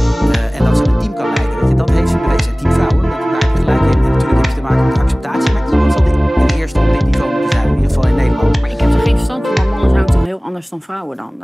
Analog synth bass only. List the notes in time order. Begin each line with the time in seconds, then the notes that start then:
Already playing: A#1
0.21 A1
0.60 A#1
0.85 A#1
1.62 C2
1.88 F1
2.26 G1
2.65 F1
2.90 E1
3.54 F1
3.67 C2
3.80 G1
3.93 C2
4.32 A#1
4.70 C2
4.96 C2
5.73 D2
5.98 D2
6.37 C2
6.75 A1
7.01 C2
7.65 D2
7.78 G1
7.90 F1
8.03 A#1
8.42 A1
8.80 A#1
9.06 A#1
9.83 C2
10.08 F1